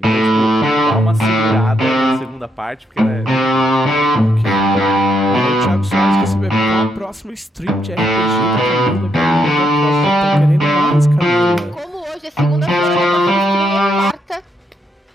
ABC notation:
X:1
M:4/4
L:1/8
Q:1/4=102
K:Glyd
V:1 name="Overdriven electric guitar" clef=bass
A,,2 D, A,, A,, A,, =C, z | z2 A,, =C,2 D, A,, G,, | G,,2 B,, G,, G,, G,, A,, z | z2 G,, A,,2 B,, G,, E,, |
D,2 G, D, D, D, =F, z | z2 D, =F, F, G,3 |]